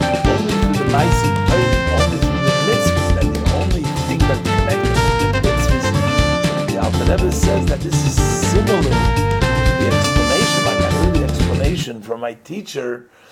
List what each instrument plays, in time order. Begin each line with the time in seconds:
Already playing: fingered electric bass D3
0.00 clean electric guitar D3 F3 C4 D4 A4, tine electric piano D5 G5, snare, low conga, shekere
0.14 snare, claves, shekere
0.24 fingered electric bass G2, clean electric guitar D3 A#3 A4, alto saxophone G3, tine electric piano A#3 D4 F4 A4, trumpet G4, muted clean electric guitar stroke, kick, crash, high conga, shekere
0.38 clean electric guitar F3, closed hi-hat, shekere
0.49 clean electric guitar F3 A#3 D4 A4, fingered electric bass G3, alto saxophone A3, trumpet A4, snare, closed hi-hat, high conga, claves, shekere
0.63 clean electric guitar G3, tine electric piano A#3 D4 F4 A4, kick, closed hi-hat, shekere
0.74 clean electric guitar G3, alto saxophone G3, trumpet G4, closed hi-hat, claves, shekere
0.86 fingered electric bass A#2, snare, high conga, shekere
0.98 clean electric guitar F3 A#3 D4 A4, alto saxophone A#3, trumpet A#4, open hi-hat, low conga, shekere
1.12 kick, closed hi-hat, shekere
1.23 fingered electric bass G2, clean electric guitar D3, closed hi-hat, high conga, claves, shekere
1.36 high conga, shekere
1.48 fingered electric bass A#2, clean electric guitar C3 F3 A#3 D4 A4, alto saxophone C4, tine electric piano F4 A4, trumpet C5, kick, snare, closed hi-hat, shekere
1.61 tine electric piano A#3 D4 F4 C5, closed hi-hat, low conga, claves, shekere
1.73 kick, snare, closed hi-hat, high conga, shekere
1.86 fingered electric bass D#2, tine electric piano A#3 D4 F4 A4, snare, shekere
1.97 clean electric guitar D3 F3 A#3 D4 A4, alto saxophone D4, trumpet D5, snare, open hi-hat, low conga, shekere
2.10 clean electric guitar C3, tine electric piano A#3 D4 F4 A4, alto saxophone D4, claves, shekere
2.14 trumpet D5
2.22 fingered electric bass D2, clean electric guitar D3 F3 C4 D4 A4, kick, closed hi-hat, shekere
2.35 clean electric guitar F3, shekere
2.47 fingered electric bass D3, clean electric guitar F3 C4 D4 A4, snare, closed hi-hat, high conga, claves, shekere
2.60 clean electric guitar G3, closed hi-hat, shekere
2.71 clean electric guitar G3, tine electric piano C4 D4 F4 A4, closed hi-hat, claves, shekere
2.86 fingered electric bass F2, snare, high conga, shekere
2.96 clean electric guitar F3 C4 D4 A4, tine electric piano C4 D4 F4 A4, open hi-hat, low conga, shekere
3.10 kick, high conga, shekere
3.21 fingered electric bass D2, clean electric guitar D3, tine electric piano C4 D4 F4 A4, kick, closed hi-hat, high conga, claves, shekere
3.35 closed hi-hat, high conga, shekere
3.46 fingered electric bass F2, clean electric guitar C3 F3 C4 D4 A4, kick, snare, closed hi-hat, shekere
3.60 snare, claves, shekere
3.71 kick, closed hi-hat, high conga, shekere
3.84 fingered electric bass D3, clean electric guitar C4 D4 A4, snare, closed hi-hat, shekere
3.95 clean electric guitar D3 F3 C4 D4 A4, open hi-hat, low conga, shekere
4.09 clean electric guitar C3, closed hi-hat, claves, shekere
4.20 fingered electric bass G1, clean electric guitar D3 F3 A#3 D4 A4, alto saxophone G3, tine electric piano A#3 D4 F4 A4, trumpet G4, kick, closed hi-hat, shekere
4.34 clean electric guitar F3, closed hi-hat, shekere
4.45 fingered electric bass G2, clean electric guitar F3 A#3 D4 A4, alto saxophone A3, trumpet A4, snare, closed hi-hat, high conga, claves, shekere
4.58 clean electric guitar G3, tine electric piano A#3 D4 F4 A4, kick, closed hi-hat, shekere
4.69 clean electric guitar G3, alto saxophone G3, trumpet G4, closed hi-hat, high conga, claves, shekere
4.83 fingered electric bass A#1, snare, high conga, shekere
4.94 clean electric guitar F3 A#3 D4 A4, alto saxophone A#3, trumpet A#4, open hi-hat, low conga, shekere
5.08 kick, snare, closed hi-hat, shekere
5.19 fingered electric bass G1, clean electric guitar D3, closed hi-hat, claves, shekere
5.33 alto saxophone C4, trumpet C5, high conga, shekere
5.43 fingered electric bass A#1, clean electric guitar C3 F3 A#3 D4 A4, alto saxophone D4, tine electric piano F4 A4, trumpet D5, kick, snare, closed hi-hat, shekere
5.57 tine electric piano A#3 D4 F4 A4, snare, closed hi-hat, low conga, claves, shekere
5.68 alto saxophone C4, trumpet C5, kick, snare, closed hi-hat, high conga, shekere
5.82 fingered electric bass G2, tine electric piano A#3 D4 F4 A4, clean electric guitar A#3 D4 A4, alto saxophone C4, trumpet C5, snare, shekere
5.94 clean electric guitar D3 A#3 D4 A4, alto saxophone D4, trumpet D5, muted clean electric guitar stroke, open hi-hat, low conga, shekere
6.07 clean electric guitar C3 A#3 D4 A4, tine electric piano A#3 D4 F4 A4, claves, shekere
6.18 fingered electric bass D2, clean electric guitar D3 F3 C4 D4 A4, kick, snare, closed hi-hat, high conga, shekere
6.32 clean electric guitar F3, shekere
6.43 fingered electric bass D3, clean electric guitar F3 C4 D4 A4, snare, closed hi-hat, high conga, claves, shekere
6.57 clean electric guitar G3, snare, closed hi-hat, shekere
6.68 clean electric guitar G3, tine electric piano C4 D4 F4 A4, closed hi-hat, high conga, claves, shekere
6.82 fingered electric bass F2, snare, high conga, shekere
6.93 clean electric guitar F3 C4 D4 A4, tine electric piano C4 D4 F4 A4, open hi-hat, low conga, shekere
7.06 kick, high conga, shekere
7.18 fingered electric bass D2, tine electric piano C4 D4 F4 A4, muted clean electric guitar stroke, kick, closed hi-hat, high conga, claves, shekere
7.31 closed hi-hat, high conga, shekere
7.43 fingered electric bass F2, clean electric guitar C3 F3 C4 D4 A4, kick, snare, closed hi-hat, shekere
7.56 low conga, claves, shekere
7.67 kick, snare, closed hi-hat, high conga, shekere
7.80 fingered electric bass D3, closed hi-hat, high conga, shekere
7.92 clean electric guitar D3 F3 C4 D4 A4, open hi-hat, low conga, shekere
8.06 clean electric guitar C3, closed hi-hat, low conga, claves, shekere
8.17 fingered electric bass G1, clean electric guitar D3 F3 A#3 D4 A4, alto saxophone G3, tine electric piano A#3 D4 F4 A4, trumpet G4, kick, closed hi-hat, high conga, shekere
8.31 clean electric guitar F3, closed hi-hat, shekere
8.42 fingered electric bass G2, clean electric guitar F3 A#3 D4, alto saxophone A3, trumpet A4, snare, closed hi-hat, high conga, claves, shekere
8.55 clean electric guitar G3, tine electric piano A#3 D4 F4 A#4, kick, snare, closed hi-hat, shekere
8.67 alto saxophone G3, clean electric guitar G3, trumpet G4, closed hi-hat, high conga, claves, shekere
8.80 fingered electric bass A#1, snare, high conga, shekere
8.91 clean electric guitar F3 A#3 D4 A4, alto saxophone A#3, trumpet A#4, open hi-hat, low conga, shekere
9.05 kick, closed hi-hat, shekere
9.16 fingered electric bass G1, clean electric guitar D3, closed hi-hat, high conga, claves, shekere
9.30 high conga, shekere
9.41 fingered electric bass A#1, clean electric guitar C3 F3 A#3 A4, alto saxophone C4, tine electric piano F4 A4, trumpet C5, kick, snare, closed hi-hat, shekere
9.54 tine electric piano A#3 D4 F4 A4, snare, closed hi-hat, low conga, claves, shekere
9.66 kick, closed hi-hat, high conga, shekere
9.79 fingered electric bass G2, tine electric piano A#3 D4 F4 A4, snare, shekere
9.91 clean electric guitar D3 F3 A#3 D4 A4, alto saxophone D4, trumpet D5, snare, open hi-hat, low conga, shekere
10.04 clean electric guitar C3, tine electric piano A#3 D4 F4 A4, alto saxophone D4, trumpet D5, claves, shekere
10.16 fingered electric bass D2, clean electric guitar D3 F3 C4 D4 A4, kick, closed hi-hat, high conga, shekere
10.30 clean electric guitar F3, shekere
10.41 fingered electric bass D3, clean electric guitar F3 C4 D4 A4, snare, closed hi-hat, high conga, claves, shekere
10.54 clean electric guitar G3, snare, closed hi-hat, shekere
10.65 clean electric guitar G3, tine electric piano C4 D4 F4 A4, closed hi-hat, high conga, claves, shekere
10.78 fingered electric bass F2, snare, high conga, shekere
10.90 clean electric guitar F3 C4 D4 A4, tine electric piano C4 D4 F4 A4, open hi-hat, low conga, shekere
11.03 kick, closed hi-hat, high conga, shekere
11.14 fingered electric bass D2, clean electric guitar D3, tine electric piano C4 D4 F4 A4, kick, closed hi-hat, high conga, claves, shekere
11.27 closed hi-hat, high conga, shekere
11.39 fingered electric bass F2, clean electric guitar C3 F3 C4 D4, muted clean electric guitar stroke, kick, snare, closed hi-hat, shekere
11.53 snare, low conga, claves, shekere
11.64 kick, snare, closed hi-hat, high conga, shekere
11.77 fingered electric bass D3, snare, closed hi-hat, shekere